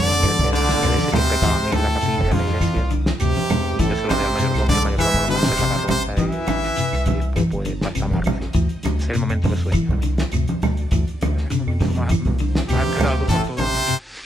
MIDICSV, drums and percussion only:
0, 0, Header, 1, 3, 480
1, 0, Start_track
1, 0, Key_signature, -1, "minor"
1, 0, Tempo, 593472
1, 1151, Time_signature, 4, 2, 24, 8
1, 11320, End_track
2, 0, Start_track
2, 0, Title_t, "Shekere"
2, 189, Note_on_c, 9, 82, 86
2, 270, Note_off_c, 9, 82, 0
2, 436, Note_on_c, 9, 82, 31
2, 517, Note_off_c, 9, 82, 0
2, 671, Note_on_c, 9, 82, 99
2, 752, Note_off_c, 9, 82, 0
2, 907, Note_on_c, 9, 82, 33
2, 988, Note_off_c, 9, 82, 0
2, 1149, Note_on_c, 9, 82, 93
2, 1230, Note_off_c, 9, 82, 0
2, 1396, Note_on_c, 9, 82, 31
2, 1477, Note_off_c, 9, 82, 0
2, 1635, Note_on_c, 9, 82, 104
2, 1716, Note_off_c, 9, 82, 0
2, 1878, Note_on_c, 9, 82, 29
2, 1959, Note_off_c, 9, 82, 0
2, 2113, Note_on_c, 9, 82, 86
2, 2194, Note_off_c, 9, 82, 0
2, 2359, Note_on_c, 9, 82, 34
2, 2440, Note_off_c, 9, 82, 0
2, 2590, Note_on_c, 9, 82, 95
2, 2671, Note_off_c, 9, 82, 0
2, 2834, Note_on_c, 9, 82, 29
2, 2915, Note_off_c, 9, 82, 0
2, 3073, Note_on_c, 9, 82, 93
2, 3154, Note_off_c, 9, 82, 0
2, 3308, Note_on_c, 9, 82, 34
2, 3389, Note_off_c, 9, 82, 0
2, 3552, Note_on_c, 9, 82, 106
2, 3632, Note_off_c, 9, 82, 0
2, 4037, Note_on_c, 9, 82, 94
2, 4118, Note_off_c, 9, 82, 0
2, 4272, Note_on_c, 9, 82, 32
2, 4353, Note_off_c, 9, 82, 0
2, 4516, Note_on_c, 9, 82, 87
2, 4597, Note_off_c, 9, 82, 0
2, 4997, Note_on_c, 9, 82, 87
2, 5078, Note_off_c, 9, 82, 0
2, 5241, Note_on_c, 9, 82, 31
2, 5322, Note_off_c, 9, 82, 0
2, 5484, Note_on_c, 9, 82, 102
2, 5565, Note_off_c, 9, 82, 0
2, 5728, Note_on_c, 9, 82, 31
2, 5809, Note_off_c, 9, 82, 0
2, 5963, Note_on_c, 9, 82, 82
2, 6044, Note_off_c, 9, 82, 0
2, 6208, Note_on_c, 9, 82, 28
2, 6289, Note_off_c, 9, 82, 0
2, 6444, Note_on_c, 9, 82, 86
2, 6525, Note_off_c, 9, 82, 0
2, 6687, Note_on_c, 9, 82, 34
2, 6768, Note_off_c, 9, 82, 0
2, 6920, Note_on_c, 9, 82, 88
2, 7001, Note_off_c, 9, 82, 0
2, 7160, Note_on_c, 9, 82, 31
2, 7241, Note_off_c, 9, 82, 0
2, 7401, Note_on_c, 9, 82, 96
2, 7482, Note_off_c, 9, 82, 0
2, 7645, Note_on_c, 9, 82, 30
2, 7725, Note_off_c, 9, 82, 0
2, 7884, Note_on_c, 9, 82, 93
2, 7964, Note_off_c, 9, 82, 0
2, 8123, Note_on_c, 9, 82, 34
2, 8204, Note_off_c, 9, 82, 0
2, 8358, Note_on_c, 9, 82, 95
2, 8439, Note_off_c, 9, 82, 0
2, 8608, Note_on_c, 9, 82, 32
2, 8689, Note_off_c, 9, 82, 0
2, 8837, Note_on_c, 9, 82, 85
2, 8918, Note_off_c, 9, 82, 0
2, 9078, Note_on_c, 9, 82, 33
2, 9159, Note_off_c, 9, 82, 0
2, 9313, Note_on_c, 9, 82, 93
2, 9394, Note_off_c, 9, 82, 0
2, 9563, Note_on_c, 9, 82, 30
2, 9644, Note_off_c, 9, 82, 0
2, 9802, Note_on_c, 9, 82, 93
2, 9882, Note_off_c, 9, 82, 0
2, 10040, Note_on_c, 9, 82, 33
2, 10121, Note_off_c, 9, 82, 0
2, 10282, Note_on_c, 9, 82, 86
2, 10363, Note_off_c, 9, 82, 0
2, 10517, Note_on_c, 9, 82, 31
2, 10598, Note_off_c, 9, 82, 0
2, 10752, Note_on_c, 9, 82, 95
2, 10833, Note_off_c, 9, 82, 0
2, 10994, Note_on_c, 9, 82, 33
2, 11074, Note_off_c, 9, 82, 0
2, 11239, Note_on_c, 9, 82, 98
2, 11320, Note_off_c, 9, 82, 0
2, 11320, End_track
3, 0, Start_track
3, 0, Title_t, "Drums"
3, 81, Note_on_c, 9, 38, 32
3, 162, Note_off_c, 9, 38, 0
3, 186, Note_on_c, 9, 42, 75
3, 187, Note_on_c, 9, 75, 68
3, 189, Note_on_c, 9, 36, 86
3, 200, Note_on_c, 9, 63, 80
3, 266, Note_off_c, 9, 42, 0
3, 268, Note_off_c, 9, 75, 0
3, 270, Note_off_c, 9, 36, 0
3, 281, Note_off_c, 9, 63, 0
3, 318, Note_on_c, 9, 36, 69
3, 328, Note_on_c, 9, 64, 80
3, 398, Note_off_c, 9, 36, 0
3, 409, Note_off_c, 9, 64, 0
3, 428, Note_on_c, 9, 42, 52
3, 432, Note_on_c, 9, 38, 26
3, 509, Note_off_c, 9, 42, 0
3, 513, Note_off_c, 9, 38, 0
3, 555, Note_on_c, 9, 42, 41
3, 558, Note_on_c, 9, 38, 79
3, 636, Note_off_c, 9, 42, 0
3, 639, Note_off_c, 9, 38, 0
3, 668, Note_on_c, 9, 42, 66
3, 669, Note_on_c, 9, 75, 76
3, 749, Note_off_c, 9, 42, 0
3, 750, Note_off_c, 9, 75, 0
3, 796, Note_on_c, 9, 42, 36
3, 799, Note_on_c, 9, 63, 95
3, 877, Note_off_c, 9, 42, 0
3, 880, Note_off_c, 9, 63, 0
3, 907, Note_on_c, 9, 75, 76
3, 908, Note_on_c, 9, 42, 53
3, 918, Note_on_c, 9, 63, 105
3, 918, Note_on_c, 9, 64, 101
3, 988, Note_off_c, 9, 75, 0
3, 989, Note_off_c, 9, 42, 0
3, 998, Note_off_c, 9, 63, 0
3, 998, Note_off_c, 9, 64, 0
3, 1039, Note_on_c, 9, 42, 33
3, 1120, Note_off_c, 9, 42, 0
3, 1150, Note_on_c, 9, 36, 93
3, 1150, Note_on_c, 9, 42, 71
3, 1230, Note_off_c, 9, 42, 0
3, 1231, Note_off_c, 9, 36, 0
3, 1280, Note_on_c, 9, 42, 36
3, 1361, Note_off_c, 9, 42, 0
3, 1392, Note_on_c, 9, 42, 57
3, 1394, Note_on_c, 9, 75, 77
3, 1395, Note_on_c, 9, 63, 106
3, 1473, Note_off_c, 9, 42, 0
3, 1474, Note_off_c, 9, 75, 0
3, 1475, Note_off_c, 9, 63, 0
3, 1524, Note_on_c, 9, 38, 31
3, 1605, Note_off_c, 9, 38, 0
3, 1626, Note_on_c, 9, 42, 73
3, 1707, Note_off_c, 9, 42, 0
3, 1763, Note_on_c, 9, 75, 71
3, 1843, Note_off_c, 9, 75, 0
3, 1871, Note_on_c, 9, 36, 71
3, 1871, Note_on_c, 9, 46, 65
3, 1874, Note_on_c, 9, 63, 95
3, 1874, Note_on_c, 9, 64, 83
3, 1952, Note_off_c, 9, 36, 0
3, 1952, Note_off_c, 9, 46, 0
3, 1955, Note_off_c, 9, 63, 0
3, 1955, Note_off_c, 9, 64, 0
3, 2000, Note_on_c, 9, 42, 38
3, 2003, Note_on_c, 9, 38, 35
3, 2005, Note_on_c, 9, 63, 72
3, 2081, Note_off_c, 9, 42, 0
3, 2084, Note_off_c, 9, 38, 0
3, 2086, Note_off_c, 9, 63, 0
3, 2110, Note_on_c, 9, 36, 80
3, 2112, Note_on_c, 9, 42, 76
3, 2113, Note_on_c, 9, 75, 68
3, 2191, Note_off_c, 9, 36, 0
3, 2193, Note_off_c, 9, 42, 0
3, 2194, Note_off_c, 9, 75, 0
3, 2235, Note_on_c, 9, 42, 31
3, 2237, Note_on_c, 9, 36, 62
3, 2316, Note_off_c, 9, 42, 0
3, 2318, Note_off_c, 9, 36, 0
3, 2350, Note_on_c, 9, 42, 55
3, 2430, Note_off_c, 9, 42, 0
3, 2476, Note_on_c, 9, 38, 90
3, 2557, Note_off_c, 9, 38, 0
3, 2586, Note_on_c, 9, 42, 84
3, 2589, Note_on_c, 9, 75, 72
3, 2667, Note_off_c, 9, 42, 0
3, 2670, Note_off_c, 9, 75, 0
3, 2726, Note_on_c, 9, 63, 98
3, 2807, Note_off_c, 9, 63, 0
3, 2829, Note_on_c, 9, 42, 61
3, 2831, Note_on_c, 9, 75, 85
3, 2836, Note_on_c, 9, 63, 103
3, 2836, Note_on_c, 9, 64, 94
3, 2910, Note_off_c, 9, 42, 0
3, 2912, Note_off_c, 9, 75, 0
3, 2917, Note_off_c, 9, 63, 0
3, 2917, Note_off_c, 9, 64, 0
3, 3066, Note_on_c, 9, 42, 80
3, 3069, Note_on_c, 9, 36, 86
3, 3146, Note_off_c, 9, 42, 0
3, 3150, Note_off_c, 9, 36, 0
3, 3195, Note_on_c, 9, 42, 36
3, 3276, Note_off_c, 9, 42, 0
3, 3311, Note_on_c, 9, 42, 57
3, 3314, Note_on_c, 9, 38, 30
3, 3317, Note_on_c, 9, 75, 74
3, 3324, Note_on_c, 9, 63, 112
3, 3392, Note_off_c, 9, 42, 0
3, 3395, Note_off_c, 9, 38, 0
3, 3398, Note_off_c, 9, 75, 0
3, 3405, Note_off_c, 9, 63, 0
3, 3437, Note_on_c, 9, 42, 35
3, 3518, Note_off_c, 9, 42, 0
3, 3545, Note_on_c, 9, 42, 80
3, 3626, Note_off_c, 9, 42, 0
3, 3674, Note_on_c, 9, 75, 76
3, 3678, Note_on_c, 9, 42, 35
3, 3681, Note_on_c, 9, 38, 33
3, 3755, Note_off_c, 9, 75, 0
3, 3759, Note_off_c, 9, 42, 0
3, 3762, Note_off_c, 9, 38, 0
3, 3789, Note_on_c, 9, 46, 67
3, 3791, Note_on_c, 9, 36, 76
3, 3797, Note_on_c, 9, 63, 90
3, 3797, Note_on_c, 9, 64, 85
3, 3870, Note_off_c, 9, 46, 0
3, 3872, Note_off_c, 9, 36, 0
3, 3878, Note_off_c, 9, 63, 0
3, 3878, Note_off_c, 9, 64, 0
3, 3931, Note_on_c, 9, 63, 75
3, 4012, Note_off_c, 9, 63, 0
3, 4031, Note_on_c, 9, 42, 79
3, 4032, Note_on_c, 9, 36, 76
3, 4034, Note_on_c, 9, 75, 73
3, 4112, Note_off_c, 9, 42, 0
3, 4113, Note_off_c, 9, 36, 0
3, 4115, Note_off_c, 9, 75, 0
3, 4160, Note_on_c, 9, 36, 73
3, 4241, Note_off_c, 9, 36, 0
3, 4269, Note_on_c, 9, 42, 50
3, 4272, Note_on_c, 9, 38, 27
3, 4349, Note_off_c, 9, 42, 0
3, 4353, Note_off_c, 9, 38, 0
3, 4387, Note_on_c, 9, 42, 42
3, 4391, Note_on_c, 9, 38, 95
3, 4468, Note_off_c, 9, 42, 0
3, 4472, Note_off_c, 9, 38, 0
3, 4504, Note_on_c, 9, 42, 72
3, 4509, Note_on_c, 9, 75, 78
3, 4585, Note_off_c, 9, 42, 0
3, 4590, Note_off_c, 9, 75, 0
3, 4635, Note_on_c, 9, 42, 33
3, 4647, Note_on_c, 9, 63, 84
3, 4716, Note_off_c, 9, 42, 0
3, 4728, Note_off_c, 9, 63, 0
3, 4752, Note_on_c, 9, 42, 54
3, 4756, Note_on_c, 9, 75, 77
3, 4762, Note_on_c, 9, 63, 110
3, 4762, Note_on_c, 9, 64, 94
3, 4833, Note_off_c, 9, 42, 0
3, 4836, Note_off_c, 9, 75, 0
3, 4843, Note_off_c, 9, 63, 0
3, 4843, Note_off_c, 9, 64, 0
3, 4879, Note_on_c, 9, 42, 33
3, 4960, Note_off_c, 9, 42, 0
3, 4988, Note_on_c, 9, 42, 59
3, 4994, Note_on_c, 9, 36, 94
3, 5069, Note_off_c, 9, 42, 0
3, 5074, Note_off_c, 9, 36, 0
3, 5114, Note_on_c, 9, 42, 38
3, 5195, Note_off_c, 9, 42, 0
3, 5230, Note_on_c, 9, 42, 57
3, 5233, Note_on_c, 9, 38, 30
3, 5238, Note_on_c, 9, 75, 73
3, 5239, Note_on_c, 9, 63, 103
3, 5311, Note_off_c, 9, 42, 0
3, 5314, Note_off_c, 9, 38, 0
3, 5319, Note_off_c, 9, 75, 0
3, 5320, Note_off_c, 9, 63, 0
3, 5364, Note_on_c, 9, 38, 30
3, 5445, Note_off_c, 9, 38, 0
3, 5471, Note_on_c, 9, 42, 73
3, 5552, Note_off_c, 9, 42, 0
3, 5603, Note_on_c, 9, 38, 30
3, 5605, Note_on_c, 9, 75, 71
3, 5684, Note_off_c, 9, 38, 0
3, 5686, Note_off_c, 9, 75, 0
3, 5707, Note_on_c, 9, 42, 58
3, 5714, Note_on_c, 9, 36, 72
3, 5723, Note_on_c, 9, 63, 80
3, 5723, Note_on_c, 9, 64, 83
3, 5788, Note_off_c, 9, 42, 0
3, 5795, Note_off_c, 9, 36, 0
3, 5804, Note_off_c, 9, 63, 0
3, 5804, Note_off_c, 9, 64, 0
3, 5835, Note_on_c, 9, 42, 36
3, 5916, Note_off_c, 9, 42, 0
3, 5952, Note_on_c, 9, 42, 75
3, 5955, Note_on_c, 9, 75, 69
3, 5956, Note_on_c, 9, 36, 76
3, 5967, Note_on_c, 9, 63, 88
3, 6033, Note_off_c, 9, 42, 0
3, 6035, Note_off_c, 9, 75, 0
3, 6037, Note_off_c, 9, 36, 0
3, 6048, Note_off_c, 9, 63, 0
3, 6079, Note_on_c, 9, 42, 32
3, 6160, Note_off_c, 9, 42, 0
3, 6187, Note_on_c, 9, 42, 58
3, 6268, Note_off_c, 9, 42, 0
3, 6320, Note_on_c, 9, 38, 78
3, 6401, Note_off_c, 9, 38, 0
3, 6430, Note_on_c, 9, 42, 72
3, 6433, Note_on_c, 9, 75, 65
3, 6511, Note_off_c, 9, 42, 0
3, 6514, Note_off_c, 9, 75, 0
3, 6562, Note_on_c, 9, 36, 70
3, 6579, Note_on_c, 9, 63, 98
3, 6643, Note_off_c, 9, 36, 0
3, 6660, Note_off_c, 9, 63, 0
3, 6665, Note_on_c, 9, 42, 56
3, 6681, Note_on_c, 9, 75, 73
3, 6689, Note_on_c, 9, 63, 103
3, 6689, Note_on_c, 9, 64, 91
3, 6746, Note_off_c, 9, 42, 0
3, 6762, Note_off_c, 9, 75, 0
3, 6770, Note_off_c, 9, 63, 0
3, 6770, Note_off_c, 9, 64, 0
3, 6798, Note_on_c, 9, 38, 31
3, 6879, Note_off_c, 9, 38, 0
3, 6901, Note_on_c, 9, 42, 73
3, 6913, Note_on_c, 9, 36, 92
3, 6982, Note_off_c, 9, 42, 0
3, 6994, Note_off_c, 9, 36, 0
3, 7030, Note_on_c, 9, 42, 38
3, 7111, Note_off_c, 9, 42, 0
3, 7141, Note_on_c, 9, 42, 61
3, 7144, Note_on_c, 9, 38, 30
3, 7157, Note_on_c, 9, 75, 68
3, 7162, Note_on_c, 9, 63, 98
3, 7222, Note_off_c, 9, 42, 0
3, 7225, Note_off_c, 9, 38, 0
3, 7238, Note_off_c, 9, 75, 0
3, 7243, Note_off_c, 9, 63, 0
3, 7272, Note_on_c, 9, 42, 38
3, 7275, Note_on_c, 9, 38, 29
3, 7353, Note_off_c, 9, 42, 0
3, 7356, Note_off_c, 9, 38, 0
3, 7388, Note_on_c, 9, 42, 69
3, 7469, Note_off_c, 9, 42, 0
3, 7517, Note_on_c, 9, 42, 38
3, 7522, Note_on_c, 9, 75, 73
3, 7598, Note_off_c, 9, 42, 0
3, 7603, Note_off_c, 9, 75, 0
3, 7631, Note_on_c, 9, 46, 78
3, 7634, Note_on_c, 9, 36, 72
3, 7645, Note_on_c, 9, 63, 90
3, 7645, Note_on_c, 9, 64, 91
3, 7712, Note_off_c, 9, 46, 0
3, 7715, Note_off_c, 9, 36, 0
3, 7726, Note_off_c, 9, 63, 0
3, 7726, Note_off_c, 9, 64, 0
3, 7865, Note_on_c, 9, 42, 81
3, 7871, Note_on_c, 9, 75, 77
3, 7873, Note_on_c, 9, 36, 85
3, 7946, Note_off_c, 9, 42, 0
3, 7952, Note_off_c, 9, 75, 0
3, 7954, Note_off_c, 9, 36, 0
3, 8001, Note_on_c, 9, 36, 66
3, 8012, Note_on_c, 9, 64, 84
3, 8082, Note_off_c, 9, 36, 0
3, 8093, Note_off_c, 9, 64, 0
3, 8105, Note_on_c, 9, 42, 56
3, 8186, Note_off_c, 9, 42, 0
3, 8232, Note_on_c, 9, 42, 41
3, 8235, Note_on_c, 9, 38, 86
3, 8313, Note_off_c, 9, 42, 0
3, 8316, Note_off_c, 9, 38, 0
3, 8344, Note_on_c, 9, 42, 66
3, 8353, Note_on_c, 9, 75, 75
3, 8425, Note_off_c, 9, 42, 0
3, 8434, Note_off_c, 9, 75, 0
3, 8473, Note_on_c, 9, 42, 38
3, 8484, Note_on_c, 9, 63, 97
3, 8554, Note_off_c, 9, 42, 0
3, 8565, Note_off_c, 9, 63, 0
3, 8589, Note_on_c, 9, 42, 49
3, 8597, Note_on_c, 9, 63, 99
3, 8597, Note_on_c, 9, 64, 97
3, 8603, Note_on_c, 9, 75, 73
3, 8670, Note_off_c, 9, 42, 0
3, 8678, Note_off_c, 9, 63, 0
3, 8678, Note_off_c, 9, 64, 0
3, 8684, Note_off_c, 9, 75, 0
3, 8712, Note_on_c, 9, 42, 34
3, 8793, Note_off_c, 9, 42, 0
3, 8823, Note_on_c, 9, 42, 68
3, 8831, Note_on_c, 9, 36, 100
3, 8904, Note_off_c, 9, 42, 0
3, 8912, Note_off_c, 9, 36, 0
3, 8957, Note_on_c, 9, 42, 34
3, 9038, Note_off_c, 9, 42, 0
3, 9068, Note_on_c, 9, 42, 53
3, 9078, Note_on_c, 9, 63, 100
3, 9081, Note_on_c, 9, 75, 68
3, 9149, Note_off_c, 9, 42, 0
3, 9159, Note_off_c, 9, 63, 0
3, 9161, Note_off_c, 9, 75, 0
3, 9199, Note_on_c, 9, 38, 32
3, 9280, Note_off_c, 9, 38, 0
3, 9303, Note_on_c, 9, 42, 73
3, 9384, Note_off_c, 9, 42, 0
3, 9445, Note_on_c, 9, 75, 68
3, 9526, Note_off_c, 9, 75, 0
3, 9546, Note_on_c, 9, 46, 76
3, 9549, Note_on_c, 9, 36, 79
3, 9549, Note_on_c, 9, 38, 36
3, 9559, Note_on_c, 9, 63, 94
3, 9559, Note_on_c, 9, 64, 91
3, 9627, Note_off_c, 9, 46, 0
3, 9630, Note_off_c, 9, 36, 0
3, 9630, Note_off_c, 9, 38, 0
3, 9640, Note_off_c, 9, 63, 0
3, 9640, Note_off_c, 9, 64, 0
3, 9667, Note_on_c, 9, 42, 41
3, 9682, Note_on_c, 9, 63, 76
3, 9748, Note_off_c, 9, 42, 0
3, 9763, Note_off_c, 9, 63, 0
3, 9779, Note_on_c, 9, 42, 81
3, 9787, Note_on_c, 9, 36, 84
3, 9799, Note_on_c, 9, 75, 79
3, 9800, Note_on_c, 9, 63, 82
3, 9860, Note_off_c, 9, 42, 0
3, 9868, Note_off_c, 9, 36, 0
3, 9880, Note_off_c, 9, 75, 0
3, 9881, Note_off_c, 9, 63, 0
3, 9907, Note_on_c, 9, 42, 29
3, 9914, Note_on_c, 9, 36, 64
3, 9925, Note_on_c, 9, 64, 75
3, 9988, Note_off_c, 9, 42, 0
3, 9995, Note_off_c, 9, 36, 0
3, 10006, Note_off_c, 9, 64, 0
3, 10017, Note_on_c, 9, 42, 52
3, 10098, Note_off_c, 9, 42, 0
3, 10153, Note_on_c, 9, 38, 96
3, 10234, Note_off_c, 9, 38, 0
3, 10261, Note_on_c, 9, 42, 70
3, 10274, Note_on_c, 9, 75, 65
3, 10342, Note_off_c, 9, 42, 0
3, 10355, Note_off_c, 9, 75, 0
3, 10407, Note_on_c, 9, 63, 85
3, 10488, Note_off_c, 9, 63, 0
3, 10499, Note_on_c, 9, 42, 58
3, 10514, Note_on_c, 9, 75, 82
3, 10520, Note_on_c, 9, 63, 117
3, 10520, Note_on_c, 9, 64, 88
3, 10580, Note_off_c, 9, 42, 0
3, 10594, Note_off_c, 9, 75, 0
3, 10601, Note_off_c, 9, 63, 0
3, 10601, Note_off_c, 9, 64, 0
3, 10739, Note_on_c, 9, 42, 67
3, 10742, Note_on_c, 9, 38, 28
3, 10744, Note_on_c, 9, 36, 101
3, 10819, Note_off_c, 9, 42, 0
3, 10823, Note_off_c, 9, 38, 0
3, 10825, Note_off_c, 9, 36, 0
3, 10869, Note_on_c, 9, 42, 42
3, 10950, Note_off_c, 9, 42, 0
3, 10976, Note_on_c, 9, 42, 58
3, 10987, Note_on_c, 9, 75, 71
3, 10996, Note_on_c, 9, 63, 100
3, 11057, Note_off_c, 9, 42, 0
3, 11067, Note_off_c, 9, 75, 0
3, 11077, Note_off_c, 9, 63, 0
3, 11110, Note_on_c, 9, 42, 42
3, 11113, Note_on_c, 9, 38, 30
3, 11191, Note_off_c, 9, 42, 0
3, 11194, Note_off_c, 9, 38, 0
3, 11217, Note_on_c, 9, 42, 83
3, 11297, Note_off_c, 9, 42, 0
3, 11320, End_track
0, 0, End_of_file